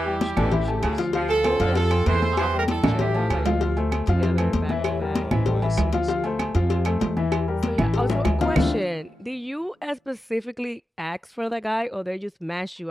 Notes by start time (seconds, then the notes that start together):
Already playing: E2 E3 E4 G4
0.06 G3 G4 G5, high conga
0.21 cowbell, high conga, low agogo
0.37 A1 D3 A3 A4 A5, high conga, low conga, low agogo, claves
0.52 E3 E4 E5, cowbell, high conga, low conga
0.68 A3 A4 A5, high conga, low agogo
0.83 D2 C#3, cowbell, high conga, low agogo, claves
0.98 F3 F4 F5, cowbell
1.13 F3 F4 F5, cowbell, high conga
1.29 F4 A4, high conga, low agogo
1.44 C4 C5 C6, cowbell, high conga, low agogo, claves
1.60 F2 D3 F4 F5 F6, cowbell, high conga
1.75 F4 A4, cowbell, high conga, low agogo
1.91 C4 C5 C6, cowbell, high conga, low agogo, claves
2.06 E2 E3 A4 C5, cowbell, high conga
2.22 E4 E5 E6, high conga, low agogo
2.37 E3 G4 C5, cowbell, high conga, low agogo, claves
2.53 G3 G4 G5, high conga
2.58 G4 A#4
2.68 E4 A4, cowbell, high conga, low agogo
2.84 A1 D3 A3 A4 A5, high conga, low conga, high timbale, low agogo, claves
2.99 E3 E4 G4 E5, cowbell, high conga, low conga
3.14 A3 A4 A5, high conga, low agogo
3.30 D2 C#3, cowbell, high conga, low agogo, claves
3.46 F3 F4 F5, cowbell, low timbale
3.61 F3 F4 F5, cowbell, high conga
3.77 A3 A4 C5, high conga, low agogo
3.92 cowbell, high conga, low agogo, claves
4.07 F2 F3 F4 F5, cowbell, high conga
4.23 cowbell, high conga, low agogo
4.38 A3 A4 C5, cowbell, high conga, low agogo, claves
4.53 E2, cowbell, high conga
4.69 E3 E4 E5, high conga, low agogo
4.84 cowbell, high conga, low agogo, claves
5.00 G3 G4 A#4, high conga
5.15 cowbell, high conga, low agogo
5.31 A1 E3 E4 E5, high conga, low conga, low agogo, claves
5.46 G3 G4 A4, cowbell, high conga, low conga
5.62 E3 E4 E5, high conga, low agogo
5.77 D2, cowbell, high conga, low timbale, low agogo, claves
5.93 F3 F4 F5, cowbell, high conga
6.08 F3 F4 F5, cowbell, high conga
6.24 A3 A4 C5, high conga, low agogo
6.39 cowbell, high conga, low agogo, claves
6.55 F2 F3 F4 F5, cowbell, high conga
6.70 cowbell, high conga, low agogo
6.85 A3 A4 C5, cowbell, high conga, low agogo, claves
7.01 E2, cowbell, high conga, low timbale
7.17 E3 E4 E5, high conga, low agogo
7.32 cowbell, high conga, low agogo, claves
7.48 G3 G4 A#4, high conga
7.63 cowbell, high conga, low agogo
7.78 A1 E3 E4 E5, high conga, low conga, low agogo, claves
7.94 G3 G4 A4, cowbell, high conga
8.09 E3 E4 E5, high bongo, high conga, low agogo
8.25 D2, cowbell, high bongo, high conga, low timbale, low agogo, claves
8.41 F3 F4 F5, cowbell, low bongo, high conga
8.56 D2 D3 A3 C4 D4 E4 F4, low bongo, low conga, low timbale, claves